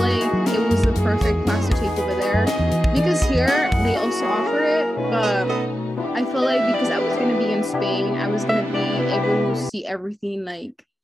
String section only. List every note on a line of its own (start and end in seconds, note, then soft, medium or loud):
0.00 1.69 E3 medium
0.00 1.69 A#3 medium
0.00 1.69 F#4 medium
1.71 3.70 E3 medium
1.71 3.70 D#4 medium
1.71 3.70 G#4 medium
3.73 4.96 F#3 medium
3.73 4.97 E4 medium
3.73 4.97 A#4 medium
4.98 5.97 A3 medium
4.98 5.97 B3 medium
4.98 5.97 D#4 medium
5.98 7.72 E3 medium
5.98 7.72 D4 medium
5.98 7.72 G4 medium
7.74 9.69 C3 medium
7.74 9.69 B3 medium
7.74 9.69 D4 medium
7.74 9.69 E4 medium